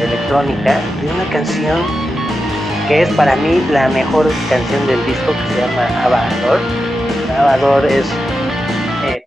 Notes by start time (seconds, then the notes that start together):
Already playing: D5
0.07 A#1 A#2 D3 F3 A#3, kick
0.27 A#1 A#2 D3 F3, kick, crash
0.47 G#2 A#2 D3 F3, kick
0.67 A#1 A#2 D3 F3 A#3, snare, crash
0.88 F1 A#2 D3 F3
1.06 D#2 D#3 G3 A#3 D#4, kick, crash
1.27 D#2 D#3 G3 A#3
1.47 D#3 G3 A#3, snare, crash
1.66 D#2 D#3 G3 A#3 D#4, kick
1.77 C#6
1.87 D#2 D#3 G3 A#3, kick, crash
2.08 C3 D#3 G3 A#3, kick
2.17 C#6
2.27 A#1 D#3 G3 A#3 D#4 A#5, snare, crash
2.44 G#2 D#3 A#5
2.48 G#1 G#3, kick, crash
2.55 A#5
2.68 G#1 G#2 D#3 G#3 G#5, crash
2.85 G#1 G#2 F5
2.89 D#3
2.97 D#5
3.06 G#2 D#3, snare, crash
3.10 G#4
3.28 G1 G#2 D#3 G#3, kick
3.48 F1 F2 C3 F3 A3 C4, kick, snare
3.68 D#2 F2 C3 F3 A3
3.88 F1 F2 C3 F3 A3 C4, snare
4.08 C2 F2 C3 F3 A3, snare
4.27 A#1 A#2 F3 A#3, kick, crash
4.49 A#1
4.59 kick
4.67 A#1 A#2 F3 A#3, snare, crash
4.88 A#1 A#2 F3 A#3 A#4
5.08 A#1 A#2 F3 A#3 C4 C5, kick, crash
5.28 A#1 D4 D5
5.39 kick
5.48 A#1 A#2 F3 A#3, snare, crash
5.67 A#1 A#2 F3 A#3 E4 E5
5.87 A#1 A#2 F3 A#3 F4 F5, kick, crash
6.09 A#1
6.19 kick
6.27 F2 A#2 F3 A#3 D4 D5, snare, crash
6.47 A#1 A#2 F3 A#3 A#4
6.68 A#1 A#2 F3 A#3, kick, crash
6.99 kick
7.08 D#2 D#3 A#3 D#4, snare, crash
7.29 D#2 D#3 A#3 D#4, kick
7.48 A#1 A#2 F3 A#3, crash
7.69 A#1
7.79 kick
7.88 A#1 A#2 F3 A#3, snare, crash
8.08 A#1 A#2 F3 A#3 A#4
8.27 A#1 A#2 F3 A#3 C4 C5, kick, crash
8.49 A#1 D4 D5
8.59 kick
8.68 A#1 A#2 F3 A#3, snare, crash
8.88 A#1 A#2 F3 A#3 E4 E5
9.08 A#1 A#2 F3 A#3 F4 F5, kick, crash